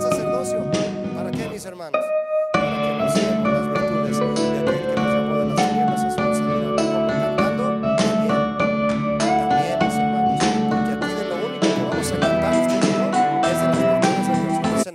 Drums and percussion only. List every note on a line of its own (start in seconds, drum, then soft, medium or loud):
0.12 kick medium
0.12 floor tom medium
0.27 mid tom medium
0.58 floor tom medium
0.73 kick medium
0.73 snare medium
1.04 mid tom medium
1.33 kick medium
1.33 crash medium
2.54 kick medium
2.54 floor tom medium
2.54 crash medium
3.00 floor tom medium
3.15 snare medium
3.15 tambourine medium
3.45 floor tom medium
3.76 kick loud
4.06 floor tom medium
4.36 tambourine medium
4.66 floor tom medium
4.97 kick medium
4.97 floor tom medium
5.42 floor tom medium
5.57 snare medium
5.57 tambourine medium
5.88 floor tom medium
6.18 kick loud
6.48 floor tom medium
6.78 tambourine medium
7.09 floor tom medium
7.39 kick loud
7.39 floor tom medium
7.84 floor tom medium
7.99 snare medium
7.99 clap medium
7.99 tambourine medium
8.29 floor tom medium
8.60 kick loud
8.90 clap medium
8.90 floor tom medium
9.20 clap medium
9.20 tambourine loud
9.50 floor tom medium
9.81 kick loud
9.81 floor tom medium
10.26 floor tom medium
10.41 snare medium
10.41 clap medium
10.41 tambourine medium
10.71 floor tom medium
11.62 snare medium
11.77 high tom medium
11.93 mid tom medium
12.08 floor tom medium
12.23 kick loud
12.23 closed hi-hat medium
12.53 closed hi-hat medium
12.68 snare soft
12.68 closed hi-hat soft
12.82 snare loud
12.82 clap medium
12.82 closed hi-hat medium
12.82 tambourine medium
13.14 closed hi-hat medium
13.44 closed hi-hat medium
13.73 kick medium
13.73 closed hi-hat medium
14.03 snare loud
14.03 clap medium
14.03 closed hi-hat medium
14.03 tambourine loud
14.34 kick medium
14.34 closed hi-hat medium
14.49 closed hi-hat soft
14.64 kick loud
14.64 closed hi-hat medium
14.80 closed hi-hat soft